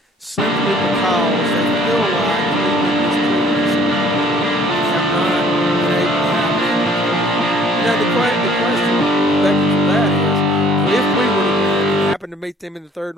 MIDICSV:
0, 0, Header, 1, 2, 480
1, 0, Start_track
1, 0, Key_signature, -2, "minor"
1, 0, Tempo, 537153
1, 349, Time_signature, 4, 2, 24, 8
1, 10844, End_track
2, 0, Start_track
2, 0, Title_t, "Overdriven electric guitar"
2, 0, Program_c, 0, 29
2, 341, Note_on_c, 0, 43, 91
2, 351, Note_on_c, 0, 50, 82
2, 359, Note_on_c, 0, 55, 87
2, 364, Note_on_c, 0, 58, 85
2, 368, Note_on_c, 0, 62, 82
2, 585, Note_off_c, 0, 62, 0
2, 588, Note_on_c, 0, 62, 65
2, 597, Note_off_c, 0, 58, 0
2, 601, Note_on_c, 0, 58, 55
2, 608, Note_off_c, 0, 55, 0
2, 611, Note_on_c, 0, 55, 51
2, 828, Note_off_c, 0, 43, 0
2, 830, Note_off_c, 0, 50, 0
2, 832, Note_on_c, 0, 43, 78
2, 840, Note_on_c, 0, 50, 83
2, 842, Note_off_c, 0, 55, 0
2, 845, Note_on_c, 0, 55, 85
2, 851, Note_off_c, 0, 58, 0
2, 854, Note_on_c, 0, 58, 82
2, 855, Note_off_c, 0, 62, 0
2, 859, Note_on_c, 0, 62, 85
2, 1546, Note_off_c, 0, 62, 0
2, 1550, Note_off_c, 0, 58, 0
2, 1550, Note_on_c, 0, 62, 59
2, 1561, Note_on_c, 0, 58, 55
2, 1569, Note_off_c, 0, 55, 0
2, 1580, Note_on_c, 0, 55, 48
2, 1783, Note_off_c, 0, 50, 0
2, 1794, Note_on_c, 0, 50, 67
2, 1795, Note_off_c, 0, 55, 0
2, 1797, Note_off_c, 0, 43, 0
2, 1802, Note_off_c, 0, 58, 0
2, 1805, Note_on_c, 0, 55, 61
2, 1813, Note_on_c, 0, 58, 72
2, 1817, Note_off_c, 0, 62, 0
2, 1820, Note_on_c, 0, 62, 74
2, 2034, Note_off_c, 0, 62, 0
2, 2038, Note_on_c, 0, 62, 63
2, 2040, Note_off_c, 0, 58, 0
2, 2051, Note_on_c, 0, 58, 60
2, 2054, Note_off_c, 0, 55, 0
2, 2065, Note_on_c, 0, 55, 49
2, 2269, Note_on_c, 0, 43, 81
2, 2271, Note_off_c, 0, 50, 0
2, 2272, Note_off_c, 0, 55, 0
2, 2280, Note_off_c, 0, 58, 0
2, 2281, Note_on_c, 0, 50, 85
2, 2283, Note_on_c, 0, 55, 92
2, 2291, Note_on_c, 0, 58, 86
2, 2292, Note_off_c, 0, 62, 0
2, 2295, Note_on_c, 0, 62, 96
2, 2514, Note_off_c, 0, 62, 0
2, 2518, Note_on_c, 0, 62, 63
2, 2521, Note_off_c, 0, 58, 0
2, 2532, Note_on_c, 0, 58, 56
2, 2533, Note_off_c, 0, 55, 0
2, 2544, Note_on_c, 0, 55, 50
2, 2747, Note_off_c, 0, 43, 0
2, 2753, Note_off_c, 0, 50, 0
2, 2757, Note_on_c, 0, 43, 78
2, 2762, Note_off_c, 0, 55, 0
2, 2763, Note_on_c, 0, 50, 82
2, 2767, Note_off_c, 0, 58, 0
2, 2773, Note_on_c, 0, 55, 88
2, 2778, Note_on_c, 0, 58, 92
2, 2781, Note_off_c, 0, 62, 0
2, 2785, Note_on_c, 0, 62, 87
2, 3473, Note_off_c, 0, 62, 0
2, 3477, Note_on_c, 0, 62, 60
2, 3481, Note_off_c, 0, 58, 0
2, 3492, Note_off_c, 0, 55, 0
2, 3492, Note_on_c, 0, 58, 57
2, 3503, Note_on_c, 0, 55, 50
2, 3704, Note_off_c, 0, 50, 0
2, 3714, Note_on_c, 0, 50, 68
2, 3716, Note_off_c, 0, 55, 0
2, 3721, Note_off_c, 0, 58, 0
2, 3723, Note_off_c, 0, 43, 0
2, 3727, Note_on_c, 0, 55, 71
2, 3732, Note_on_c, 0, 58, 68
2, 3739, Note_off_c, 0, 62, 0
2, 3742, Note_on_c, 0, 62, 77
2, 3953, Note_off_c, 0, 62, 0
2, 3956, Note_on_c, 0, 62, 65
2, 3965, Note_off_c, 0, 58, 0
2, 3976, Note_on_c, 0, 58, 61
2, 3977, Note_off_c, 0, 55, 0
2, 3988, Note_on_c, 0, 55, 51
2, 4179, Note_off_c, 0, 50, 0
2, 4190, Note_on_c, 0, 50, 93
2, 4197, Note_off_c, 0, 58, 0
2, 4198, Note_off_c, 0, 55, 0
2, 4201, Note_on_c, 0, 53, 95
2, 4210, Note_on_c, 0, 57, 100
2, 4213, Note_off_c, 0, 62, 0
2, 4216, Note_on_c, 0, 62, 88
2, 4430, Note_off_c, 0, 62, 0
2, 4434, Note_on_c, 0, 62, 71
2, 4440, Note_off_c, 0, 57, 0
2, 4450, Note_on_c, 0, 57, 59
2, 4458, Note_off_c, 0, 53, 0
2, 4462, Note_on_c, 0, 53, 52
2, 4665, Note_off_c, 0, 50, 0
2, 4675, Note_on_c, 0, 50, 76
2, 4683, Note_off_c, 0, 57, 0
2, 4684, Note_off_c, 0, 53, 0
2, 4687, Note_on_c, 0, 53, 86
2, 4693, Note_on_c, 0, 57, 85
2, 4699, Note_off_c, 0, 62, 0
2, 4703, Note_on_c, 0, 62, 87
2, 5393, Note_off_c, 0, 62, 0
2, 5396, Note_on_c, 0, 62, 65
2, 5402, Note_off_c, 0, 57, 0
2, 5413, Note_on_c, 0, 57, 58
2, 5415, Note_off_c, 0, 53, 0
2, 5426, Note_on_c, 0, 53, 53
2, 5627, Note_off_c, 0, 50, 0
2, 5637, Note_off_c, 0, 53, 0
2, 5637, Note_on_c, 0, 50, 60
2, 5647, Note_off_c, 0, 57, 0
2, 5648, Note_on_c, 0, 53, 74
2, 5658, Note_on_c, 0, 57, 74
2, 5662, Note_off_c, 0, 62, 0
2, 5665, Note_on_c, 0, 62, 75
2, 5869, Note_off_c, 0, 50, 0
2, 5870, Note_off_c, 0, 62, 0
2, 5874, Note_off_c, 0, 53, 0
2, 5874, Note_on_c, 0, 62, 78
2, 5879, Note_off_c, 0, 57, 0
2, 5887, Note_on_c, 0, 58, 80
2, 5891, Note_on_c, 0, 53, 62
2, 5903, Note_on_c, 0, 46, 63
2, 6105, Note_off_c, 0, 46, 0
2, 6115, Note_on_c, 0, 46, 77
2, 6118, Note_off_c, 0, 53, 0
2, 6126, Note_off_c, 0, 58, 0
2, 6129, Note_on_c, 0, 53, 89
2, 6135, Note_off_c, 0, 62, 0
2, 6137, Note_on_c, 0, 58, 87
2, 6146, Note_on_c, 0, 62, 101
2, 6351, Note_off_c, 0, 62, 0
2, 6362, Note_on_c, 0, 62, 65
2, 6366, Note_off_c, 0, 58, 0
2, 6377, Note_off_c, 0, 53, 0
2, 6377, Note_on_c, 0, 58, 54
2, 6388, Note_on_c, 0, 53, 51
2, 6596, Note_off_c, 0, 46, 0
2, 6606, Note_on_c, 0, 46, 76
2, 6607, Note_off_c, 0, 53, 0
2, 6617, Note_off_c, 0, 58, 0
2, 6617, Note_on_c, 0, 53, 85
2, 6625, Note_off_c, 0, 62, 0
2, 6628, Note_on_c, 0, 58, 90
2, 6636, Note_on_c, 0, 62, 84
2, 7308, Note_off_c, 0, 62, 0
2, 7319, Note_on_c, 0, 62, 66
2, 7327, Note_off_c, 0, 58, 0
2, 7336, Note_off_c, 0, 53, 0
2, 7338, Note_on_c, 0, 58, 51
2, 7347, Note_on_c, 0, 53, 50
2, 7546, Note_off_c, 0, 46, 0
2, 7556, Note_on_c, 0, 46, 67
2, 7560, Note_off_c, 0, 53, 0
2, 7565, Note_off_c, 0, 58, 0
2, 7570, Note_on_c, 0, 53, 69
2, 7575, Note_off_c, 0, 62, 0
2, 7576, Note_on_c, 0, 58, 76
2, 7586, Note_on_c, 0, 62, 78
2, 7787, Note_off_c, 0, 62, 0
2, 7797, Note_on_c, 0, 62, 66
2, 7805, Note_off_c, 0, 58, 0
2, 7815, Note_on_c, 0, 58, 57
2, 7821, Note_off_c, 0, 53, 0
2, 7832, Note_on_c, 0, 53, 48
2, 8026, Note_off_c, 0, 46, 0
2, 8027, Note_off_c, 0, 62, 0
2, 8035, Note_on_c, 0, 43, 86
2, 8036, Note_off_c, 0, 58, 0
2, 8044, Note_off_c, 0, 53, 0
2, 8050, Note_on_c, 0, 50, 92
2, 8065, Note_on_c, 0, 55, 95
2, 9697, Note_off_c, 0, 55, 0
2, 9698, Note_off_c, 0, 43, 0
2, 9705, Note_off_c, 0, 50, 0
2, 9708, Note_on_c, 0, 55, 78
2, 9726, Note_on_c, 0, 50, 63
2, 9738, Note_on_c, 0, 43, 59
2, 9936, Note_off_c, 0, 55, 0
2, 9937, Note_off_c, 0, 43, 0
2, 9946, Note_off_c, 0, 50, 0
2, 9948, Note_on_c, 0, 43, 87
2, 9964, Note_on_c, 0, 50, 95
2, 9978, Note_on_c, 0, 55, 102
2, 10844, Note_off_c, 0, 43, 0
2, 10844, Note_off_c, 0, 50, 0
2, 10844, Note_off_c, 0, 55, 0
2, 10844, End_track
0, 0, End_of_file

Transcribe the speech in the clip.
simply because they feel like that we've been mistreated at some point and have not been able to have them to come here. But now the the question beckons with that is, you know, if we were to win and happen to meet them in the third